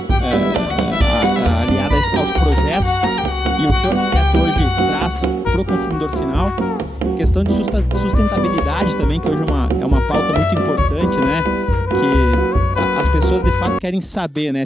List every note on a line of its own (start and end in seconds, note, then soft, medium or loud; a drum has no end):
0.09 0.37 G2 medium
0.09 0.21 G4 medium
0.09 0.21 G5 medium
0.09 davul low loud
0.21 0.35 F#4 medium
0.21 0.32 F#5 medium
0.31 0.50 G3 medium
0.31 0.50 B3 medium
0.31 0.50 D4 medium
0.31 0.57 E4 medium
0.31 0.51 G4 medium
0.31 0.56 E5 medium
0.31 davul high medium
0.54 0.83 D2 medium
0.54 0.69 D4 medium
0.54 0.72 D5 loud
0.54 davul high medium
0.68 0.90 F#4 medium
0.68 0.91 F#5 medium
0.77 0.95 G3 medium
0.77 0.95 B3 soft
0.77 0.95 D4 medium
0.77 0.96 G4 medium
0.77 davul high medium
0.91 1.03 E4 medium
0.91 1.02 E5 loud
1.00 1.27 G2 medium
1.00 1.27 D4 medium
1.00 1.24 D5 loud
1.00 davul low loud
1.22 1.40 G3 medium
1.22 1.40 B3 medium
1.22 1.40 D4 medium
1.22 1.38 F#4 medium
1.22 1.40 G4 medium
1.22 1.37 F#5 loud
1.22 davul high medium
1.36 1.50 E4 medium
1.36 1.46 E5 medium
1.45 1.65 E2 medium
1.45 1.93 D4 medium
1.45 1.92 D5 medium
1.45 davul high medium
1.59 davul high soft
1.67 1.88 F#2 medium
1.67 1.85 G3 medium
1.67 1.85 B3 medium
1.67 1.85 D4 soft
1.67 1.85 G4 medium
1.67 davul high medium
1.90 2.17 F#2 medium
1.90 2.07 B4 loud
1.90 2.05 B5 loud
1.90 davul low medium
2.03 2.16 A#4 medium
2.03 2.18 A#5 loud
2.12 2.29 F#3 medium
2.12 2.30 A#3 medium
2.12 2.30 C#4 medium
2.12 2.30 F#4 medium
2.12 2.39 G4 medium
2.12 davul high medium
2.16 2.39 G5 loud
2.35 2.62 C#2 loud
2.35 2.51 F#4 medium
2.35 2.54 F#5 medium
2.35 davul high medium
2.50 2.73 A#4 medium
2.50 2.75 A#5 loud
2.56 2.74 F#3 medium
2.56 2.74 A#3 soft
2.56 2.74 C#4 medium
2.56 2.75 F#4 medium
2.56 davul high medium
2.72 2.80 G4 medium
2.72 2.81 G5 loud
2.79 3.06 F#2 medium
2.79 davul low medium
2.84 3.09 F#4 medium
2.84 3.05 F#5 loud
3.03 3.19 F#3 medium
3.03 3.20 A#3 medium
3.03 3.20 C#4 medium
3.03 3.20 F#4 medium
3.03 3.19 A#5 loud
3.03 davul high medium
3.07 3.20 A#4 medium
3.18 3.33 G4 medium
3.18 3.30 G5 medium
3.24 3.50 C#2 medium
3.24 davul high medium
3.28 3.72 F#4 medium
3.28 3.71 F#5 medium
3.44 3.63 F#3 medium
3.44 3.63 A#3 medium
3.44 3.63 C#4 medium
3.44 3.64 F#4 medium
3.44 davul high medium
3.69 3.96 G2 medium
3.69 3.85 F#5 loud
3.69 davul low loud
3.73 3.88 F#4 medium
3.84 3.94 G4 medium
3.84 3.92 G5 medium
3.89 4.07 G3 medium
3.89 4.08 B3 medium
3.89 4.07 D4 medium
3.89 4.08 G4 medium
3.89 davul high medium
3.94 4.19 F#4 medium
3.94 4.17 F#5 loud
4.12 4.40 C#2 loud
4.12 4.35 G5 loud
4.12 davul high medium
4.17 4.37 G4 medium
4.35 4.52 G3 medium
4.35 4.53 B3 medium
4.35 4.53 D4 soft
4.35 4.53 G4 medium
4.35 4.59 G5 medium
4.35 davul high medium
4.39 4.64 G4 medium
4.56 4.84 F#2 medium
4.56 5.25 F#5 loud
4.56 davul low loud
4.63 5.27 F#4 medium
4.69 davul high soft
4.77 4.96 F#3 medium
4.77 4.97 A#3 medium
4.77 4.97 C#4 medium
4.77 4.97 F#4 medium
4.77 davul high medium
4.91 davul high soft
5.01 5.28 C#2 medium
5.01 davul high medium
5.13 davul high soft
5.21 5.41 F#3 medium
5.21 5.41 A#3 medium
5.21 5.41 C#4 medium
5.21 5.41 F#4 medium
5.21 davul high medium
5.38 davul high soft
5.45 5.73 F#2 medium
5.45 5.56 A#4 loud
5.45 davul low medium
5.67 5.86 F#3 medium
5.67 5.86 A#3 medium
5.67 5.86 C#4 medium
5.67 5.87 F#4 medium
5.67 5.89 G4 medium
5.67 davul high medium
5.91 6.19 C#2 medium
5.91 6.17 F#4 medium
5.91 davul high medium
6.13 6.32 F#3 soft
6.13 6.31 A#3 soft
6.13 6.32 C#4 soft
6.13 6.36 E4 medium
6.13 6.32 F#4 medium
6.13 davul high medium
6.35 6.64 F#2 medium
6.35 6.57 F#4 medium
6.35 davul low medium
6.58 6.76 F#3 medium
6.58 6.76 A#3 medium
6.58 6.76 C#4 medium
6.58 6.76 F#4 medium
6.58 6.81 A#4 medium
6.58 davul high medium
6.80 7.08 C#2 medium
6.80 davul high medium
7.01 7.20 F#3 medium
7.01 7.21 A#3 medium
7.01 7.21 C#4 medium
7.01 davul high medium
7.06 7.22 F#4 medium
7.24 davul low medium
7.28 7.54 E2 medium
7.46 7.65 G3 medium
7.46 7.66 B3 medium
7.46 7.65 E4 medium
7.46 7.66 G4 medium
7.46 davul high medium
7.68 7.98 B1 medium
7.68 davul high medium
7.91 8.09 G3 medium
7.91 8.10 B3 medium
7.91 8.10 E4 soft
7.91 8.11 G4 medium
7.91 8.16 B4 medium
7.91 davul high medium
8.13 8.42 G2 medium
8.13 8.45 D5 loud
8.13 davul low loud
8.26 davul high soft
8.35 8.53 G3 medium
8.35 8.54 B3 medium
8.35 8.54 D4 medium
8.35 8.55 G4 medium
8.35 davul high medium
8.44 8.75 C#5 loud
8.49 davul high soft
8.58 8.87 D2 medium
8.58 davul high medium
8.73 9.02 B4 medium
8.81 8.98 G3 medium
8.81 8.98 B3 soft
8.81 8.98 D4 medium
8.81 8.99 G4 medium
8.81 davul high medium
8.93 davul high soft
9.02 9.29 F#2 medium
9.02 9.09 A#4 medium
9.02 davul low medium
9.16 9.30 F#4 medium
9.23 9.42 F#3 medium
9.23 9.42 A#3 medium
9.23 9.42 C#4 medium
9.23 9.43 F#4 medium
9.23 davul high medium
9.31 9.45 G4 medium
9.46 9.74 C#2 medium
9.46 9.67 F#4 medium
9.46 davul high medium
9.70 9.87 F#3 medium
9.70 9.87 A#3 medium
9.70 9.87 C#4 medium
9.70 9.88 F#4 medium
9.70 davul high medium
9.91 10.18 F#2 medium
9.91 10.13 A#4 medium
9.91 davul low loud
10.12 10.31 F#3 medium
10.12 10.31 A#3 medium
10.12 10.31 C#4 medium
10.12 10.32 F#4 medium
10.12 10.36 D5 loud
10.12 davul high medium
10.34 10.63 F#2 medium
10.34 10.54 E5 loud
10.34 davul high medium
10.55 10.75 F#3 medium
10.55 10.76 A#3 medium
10.55 10.77 D5 medium
10.55 davul high medium
10.59 10.76 C#4 medium
10.59 10.76 F#4 medium
10.77 11.08 E2 medium
10.77 10.88 C#5 loud
10.77 davul low loud
11.00 11.19 G3 medium
11.00 11.19 B3 medium
11.00 11.20 E4 medium
11.00 11.20 G4 medium
11.00 11.65 B4 loud
11.00 davul high medium
11.22 11.52 C#2 medium
11.22 davul high medium
11.45 11.63 G3 medium
11.45 11.64 B3 medium
11.45 11.64 E4 medium
11.45 11.64 G4 medium
11.45 davul high medium
11.64 11.86 A#4 medium
11.68 11.96 F#2 medium
11.68 davul low medium
11.80 davul high soft
11.87 12.08 F#3 medium
11.87 12.08 A#3 medium
11.87 12.55 B4 medium
11.91 12.09 C#4 medium
11.91 12.09 F#4 medium
11.91 davul high medium
12.02 davul high soft
12.12 12.40 C#2 medium
12.12 davul high medium
12.33 12.53 F#3 medium
12.33 12.53 A#3 medium
12.33 12.53 C#4 soft
12.33 davul high medium
12.38 12.54 F#4 medium
12.45 davul high soft
12.53 12.75 C#5 medium
12.53 davul low loud
12.58 12.84 F#2 medium
12.76 12.96 F#3 medium
12.76 12.97 A#3 medium
12.76 13.22 B4 loud
12.76 davul high medium
12.80 12.97 C#4 medium
12.80 12.97 F#4 medium
13.00 13.29 C#2 loud
13.00 davul high medium
13.21 13.39 F#3 medium
13.21 13.40 A#3 medium
13.21 13.40 C#4 medium
13.21 13.41 F#4 medium
13.21 13.42 A#4 medium
13.21 davul high medium
13.43 13.72 F#2 medium
13.43 13.68 B4 loud
13.43 davul low medium
13.65 13.79 F#3 medium
13.65 13.79 A#3 medium
13.65 13.79 C#4 medium
13.65 13.79 F#4 medium
13.65 13.79 C#5 medium
13.65 davul high medium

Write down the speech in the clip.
é, aliada aos projetos e o que o arquiteto hoje traz para o consumidor final. Questão de sustentabilidade também, que hoje é uma, é uma pauta muito importante, né? Que as pessoas de fato querem saber, né?